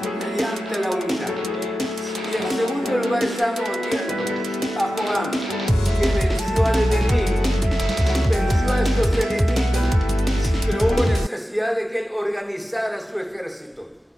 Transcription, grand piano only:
\new Staff \with { instrumentName = "Grand piano" } { \time 4/4 \key fis \phrygian \tempo 4 = 170 <fis a e' gis'>2.~ <fis a e' gis'>8 <fis a e' a'>16 r16 | <fis a e' gis'>2~ <fis a e' gis'>8. <fis a e' fis'>4~ <fis a e' fis'>16 | <g b e' a'>2.~ <g b e' a'>8 <g b e' b'>16 r16 | <g b e' a'>2~ <g b e' a'>8 <g b e' a'>4 <g b e' a'>8 |
<fis gis a e'>2.~ <fis gis a e'>8 <fis a e' a'>16 r16 | <fis a e' gis'>2~ <fis a e' gis'>8. <fis a e' fis'>4~ <fis a e' fis'>16 | <g b e' a'>2.~ <g b e' a'>8 <g b e' b'>16 r16 | <g b e' a'>2~ <g b e' a'>8. <g b e' g'>4~ <g b e' g'>16 | }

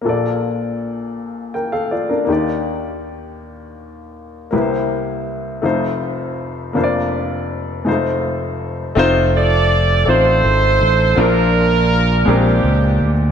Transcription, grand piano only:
<<
  \new Staff \with { instrumentName = "Grand piano" } { \time 6/8 \key bes \major \tempo 4. = 54 << { r2 <bes' g''>16 <a' f''>16 <f' d''>16 <d' bes'>16~ | <d' bes'>16 r2 r8. | r2. | r2. |
r2. | r2. | } \\ { <bes f' a' d''>2. | <bes ees' g' d''>2. | <bes e' g' ces'' c''>4. <a ees' f' c''>4. | <bes d' f' c'' d''>4. <aes a ees' f' c''>4. |
<a c' ees' f' c''>4 r8 <a c' ees' f' c''>4 r8 | <f bes d' f' bes'>4 r8 <aes c' d' g' bes'>4 r8 | } >> }
  \new Staff \with { instrumentName = "Grand piano" } { \clef bass \time 6/8 \key bes \major <bes,, bes,>2. | <ees, ees>2. | <c, c>4. <f,, f,>4. | <f,, f,>4. <f,, f,>4. |
r2. | bes,4. bes,4. | }
>>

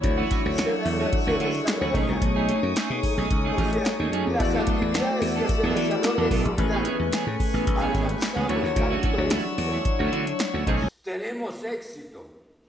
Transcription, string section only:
\new Staff \with { instrumentName = "String section" } { \time 4/4 \key d \lydian \tempo 4 = 110 << { <fis'' cis''' e'''>2.~ <fis'' cis''' e'''>8 <gis'' dis'''>8~ | <gis'' dis'''>1 | <fis'' d''' e'''>1 | <gis'' b'' cis'''>2.~ <gis'' b'' cis'''>8 <fis'' e'''>8~ |
<fis'' e'''>2.~ <fis'' e'''>8 <gis'' dis'''>8 | } \\ { d'2.~ d'8 a8~ | a1~ | a1 | a2.~ a8 d'8~ |
d'2.~ d'8 a8 | } >> }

